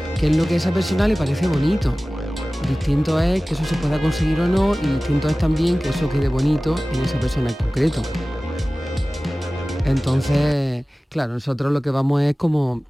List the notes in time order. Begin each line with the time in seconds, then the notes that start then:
Already playing: D#2 C#4 F4 G#4 A#4 C5 D#5 F5 G#5
0.05 cross-stick
0.16 kick, tambourine
0.33 closed hi-hat
0.40 F2, snare, closed hi-hat
0.49 closed hi-hat
0.60 C#4 F4 G#4 C5, closed hi-hat
0.71 C#4 F4 G#4 C5
0.88 F2, cross-stick, closed hi-hat
0.98 C#4 F4 G#4 A#4, kick
1.15 closed hi-hat
1.26 tambourine
1.43 C#2 C#4 F4 G#4 C5, closed hi-hat
1.53 A#1, snare
1.81 A#1 C#4 F4 G#4 C5, kick
1.98 closed hi-hat
2.09 G#1
2.36 A#1 C#4 F4 G#4 C5, tambourine
2.53 C#4 F4 G#4 C#5, closed hi-hat
2.64 C#2, snare
2.81 kick, closed hi-hat
3.08 F2, cross-stick, closed hi-hat
3.18 F1 D#4 F4 G4 G#4 C5 F5 D#6, kick
3.36 F2, closed hi-hat
3.40 D#5
3.46 F1, tambourine
3.63 D#4 G4 G#4 C5, closed hi-hat
3.69 closed hi-hat
3.74 snare, closed hi-hat
3.82 closed hi-hat
3.90 G#4
4.01 A#1 D#4 G#4 C5 G5
4.18 kick, closed hi-hat
4.46 cross-stick
4.56 A#4, kick, tambourine
4.73 closed hi-hat
4.83 C2 A#4, snare
5.00 D#4 G4 G#4 A#4 C5, closed hi-hat
5.11 D#4 G4 G#4 C5
5.29 C2, cross-stick, closed hi-hat
5.39 D#4 G4 G#4 A#4, kick
5.56 closed hi-hat
5.67 tambourine
5.83 G#1 D#4 G4 G#4 C5 D#5, closed hi-hat
5.94 F1, snare
6.22 D#4 G4 G#4 C5, kick
6.39 closed hi-hat
6.66 A#1
6.77 D#4 G4 G#4 C5, tambourine
6.93 D#4 G4 G#4 D#5, closed hi-hat
7.04 C2, snare
7.21 kick, closed hi-hat
7.49 cross-stick, closed hi-hat
7.58 A#1 C#4 F4 G#4 A#4 C5, kick
7.76 A#1 A#4, closed hi-hat
7.87 A#1, tambourine
7.93 tambourine
7.96 tambourine
8.04 C#4 F4 G#4 C5, closed hi-hat
8.15 snare
8.38 D#2 C#4 F4 G#4 C5
8.59 kick, closed hi-hat
8.87 cross-stick
8.97 kick, tambourine
9.14 closed hi-hat
9.25 F2, snare
9.41 C#4 F4 G#4 C5, closed hi-hat
9.52 C#4 F4 G#4 C5
9.69 F2, cross-stick, closed hi-hat
9.79 C#4 F4 G#4 A#4, kick
9.97 closed hi-hat
10.07 tambourine
10.23 C#2 C#4 F4 G#4 C5, closed hi-hat
10.34 A#1, snare